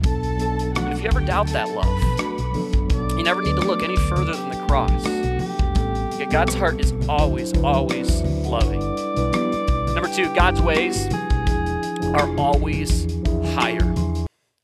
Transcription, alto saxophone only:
X:1
M:4/4
L:1/8
Q:"Swing 16ths" 1/4=84
K:Bm
V:1 name="Alto saxophone"
z8 | d4 G2 F G- | G3 z4 z | d4 G2 F ^G- |
^G3 z4 z |]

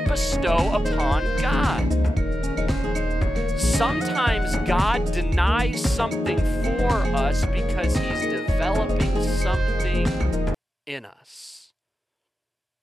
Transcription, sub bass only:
X:1
M:4/4
L:1/16
Q:"Swing 16ths" 1/4=114
K:Fphr
V:1 name="Sub bass" clef=bass
E,,,3 E,,,8- E,,, G,,, B,,, D,, z | E,,,3 E,,,8 B,,, z4 | E,,,3 E,,,4- E,,, D,, z G,,, z B,,, z3 | F,,,3 F,,,8 C,, z4 |
F,,,3 F,,,8- F,,, A,,, C,, E,,, z |]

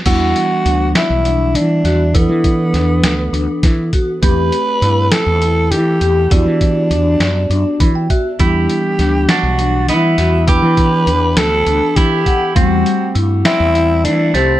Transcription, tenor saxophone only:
X:1
M:7/8
L:1/8
Q:1/4=101
K:Em
V:1 name="Tenor saxophone"
F3 E2 D2 | B,6 z | B3 A2 G2 | D6 z |
G3 F2 E2 | B3 A2 G2 | F2 z E2 D C |]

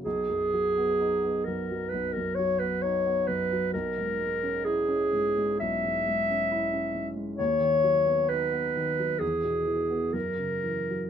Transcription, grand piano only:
X:1
M:4/4
L:1/16
Q:1/4=66
K:B
V:1 name="Grand piano" clef=bass
B,,, F,, F, B, D B, F,, F, B,,, F,, F, B, D B, F,, F, | B,,, G,, G, C E C G,, G, B,,, G,, G, C E C G,, G, | D,, D, F, B, D B, D, F, E,, B,, E, B, F,, C, E, F, |]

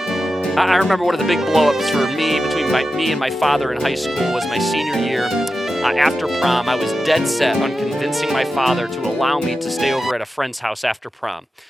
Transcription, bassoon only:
X:1
M:3/4
L:1/8
Q:"Swing" 1/4=160
K:Dphr
V:1 name="Bassoon" clef=bass
^F,,6 | G,,6 | D,,4- D,, z | [K:Dm] D,,6 |
G,,2 A,,2 G,,2 | F,,6 | A,,2 B,,2 ^C,2 | D,4- D, z |
E,6 |]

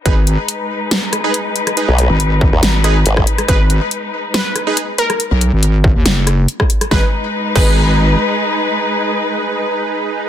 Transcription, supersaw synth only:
X:1
M:4/4
L:1/16
Q:"Swing 16ths" 1/4=140
K:G#m
V:1 name="Supersaw synth"
[DGB] z8 z2 [DGB] z4 | [DGB] z8 z [DGB] z4 z | [DGB] z8 z2 [DGB] z4 | z16 |
[DGB] z4 z [DGB]8- [DGB]2- | [DGB]16 |]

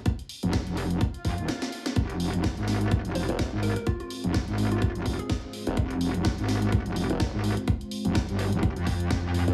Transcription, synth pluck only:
X:1
M:4/4
L:1/16
Q:"Swing 16ths" 1/4=126
K:Fm
V:1 name="Synth pluck"
z16 | z8 z2 c c z2 B B | F F z4 z F F z2 A A z3 | z16 |
z16 |]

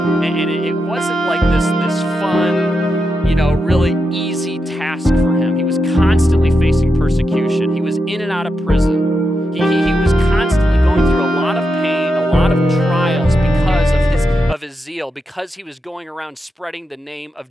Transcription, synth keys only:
X:1
M:4/4
L:1/8
Q:1/4=66
K:Ebmix
V:1 name="Synth keys"
[F,A,EG]3 [F,A,EB]2 [F,A,EG]3 | [F,CEG]3 [F,CEc]2 [F,CEG]3 | [F,A,EG]3 [F,A,EB]2 [F,A,EG]3 | [F,CEG]3 [C,F,EB]2 z3 |]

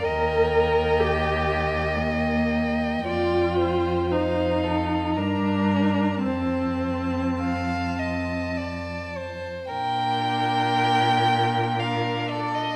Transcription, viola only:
X:1
M:3/4
L:1/8
Q:1/4=57
K:Bb
V:1 name="Viola"
B2 G2 B,2 | F2 E2 D2 | C4 z2 | D4 D2 |]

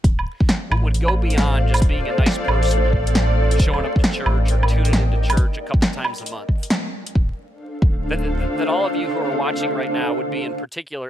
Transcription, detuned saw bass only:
X:1
M:4/4
L:1/8
Q:"Swing 16ths" 1/4=135
K:Dphr
V:1 name="Detuned saw bass" clef=bass
D,,, z2 A,,,4- A,,, | D,,, z2 A,,,4- A,,, | D,,, z2 A,,,4- A,,, | z8 |
D,,, z2 D,,,3 z2 | z8 |]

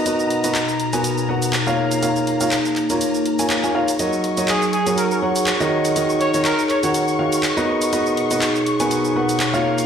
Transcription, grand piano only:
X:1
M:4/4
L:1/16
Q:"Swing 16ths" 1/4=122
K:Blyd
V:1 name="Grand piano"
[B,FABd]3 [B,FABd] z3 [B,FABg]3 [B,FABf]2 z [A,EAce]3 | [A,EAce]3 [A,EAce] z3 [A,EAca]3 z [A,EAcg]2 [A,EAcg] [EAce] z | [F,FAcd]3 [F,FAcd] z3 [F,FAcg]3 [F,FAcf]2 z [D,FAcd]3 | [D,FAcd]3 [D,FAcd] z3 [D,FAcf]3 [D,FAce]2 z [B,FABd]3 |
[B,FABd]3 [B,FABd] z3 [B,FABg]3 [B,FABf]2 z [A,EAce]3 |]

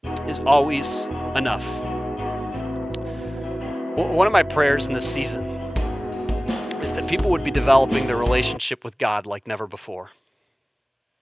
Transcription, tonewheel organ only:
X:1
M:4/4
L:1/8
Q:1/4=84
K:E
V:1 name="Tonewheel organ"
[B,DFG]6- [B,DFG] [=CEFB]- | [=CEFB]8 | [B,DFG]6- [B,DFG] [=CEFB] |]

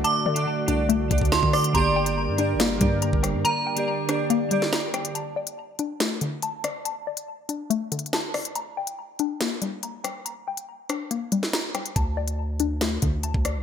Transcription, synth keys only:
X:1
M:4/4
L:1/16
Q:1/4=141
K:Gm
V:1 name="Synth keys"
[D,A,^Fd] z2 [D,A,Fd]3 [D,A,Fd]3 z [D,A,Fd]4- [D,A,Fd] z | [D,B,Gd]3 [D,B,Gd]3 [D,B,Gd]3 z [D,B,Gd]6- | [D,B,Gd] z2 [D,B,Gd]3 [D,B,Gd]3 z [D,B,Gd]4- [D,B,Gd] z | z16 |
z16 | z16 | z16 | z16 |]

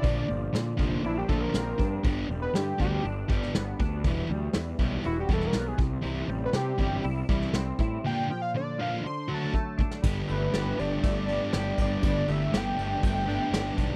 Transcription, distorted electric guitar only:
X:1
M:4/4
L:1/8
Q:1/4=120
K:G
V:1 name="Distorted electric guitar"
[D,_B,D=F] z2 [D,B,DF] z [D,B,DF] z2 | [G,B,DG] z2 [G,B,DG] z [G,B,DG] z2 | [E,G,B,E] z2 [E,G,B,E] z [E,G,B,E] z2 | [E,G,CE] z2 [E,G,CE] z [E,G,CE] z2 |
[D,_B,D=F] z2 [D,B,DF] z [D,A,D^F] z2 | [G,,D,G,B,DG] [G,B,DG] [G,,D,G,B,DG] [G,B,DG]2 [G,B,DG] [G,B,DG]2 | [G,,D,G,B,DG] [G,B,DG] [G,,D,G,B,DG] [G,B,DG]2 [G,B,DG] [G,B,DG]2 |]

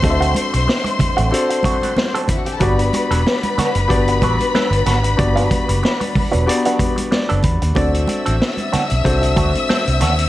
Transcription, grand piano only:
X:1
M:4/4
L:1/8
Q:"Swing 16ths" 1/4=93
K:G
V:1 name="Grand piano"
[CDFA_e=e]2 z2 [CDFAc]2 z2 | [B,DFGd]2 z2 [B,DFGd]2 z2 | [B,DFGd]2 z2 [B,DFGd]2 d b | [CDFAd]2 z2 [CDFAc]2 z2 |]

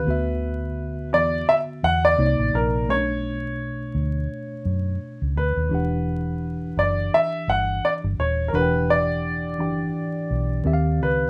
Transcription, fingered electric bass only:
X:1
M:4/4
L:1/16
Q:"Swing 16ths" 1/4=85
K:Edor
V:1 name="Fingered electric bass" clef=bass
D,,6 E,,2 z2 E,,2 =C,, A,,, _B,,,2 | B,,,6 D,,2 z2 F,,2 z C,, D,, ^D,, | E,,,6 F,,,2 z2 G,,,2 z G,,, ^D,,,2 | E,,,6 F,,,2 z2 B,,,2 ^D,,2 C,,2 |]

